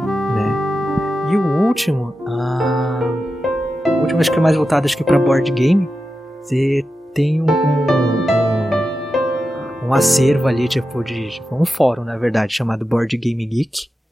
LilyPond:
<<
  \new Staff \with { instrumentName = "Accordion" } { \time 3/4 \key a \phrygian \tempo 4 = 72 g'2 r4 | r2. | r2. | r2. |
r2. | }
  \new Staff \with { instrumentName = "Upright piano" } { \time 3/4 \key a \phrygian << { r2. | a'8 bes'8 c''8 e''8 c''4 | c''2~ c''8 r8 | a'8 d''8 e''8 d''8 c''4 |
c''4. r4. | } \\ { r2. | c'4. r4. | f'2~ f'8 r8 | c'4. r4. |
a'4. r4. | } >> }
  \new Staff \with { instrumentName = "Upright piano" } { \clef bass \time 3/4 \key a \phrygian g,8 d8 d'4 bes8 f'8 | r4. <a, e c'>4. | <bes, f d'>8 r2 r8 | r8 <a, e c'>2~ <a, e c'>8 |
<f, c a>2. | }
>>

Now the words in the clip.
né? E o último, ah, o último acho que é mais voltado acho que para board game. Você tem um, um, um, acervo ali, tipo, de tipo, um fórum, na verdade, chamado Board Game Geek,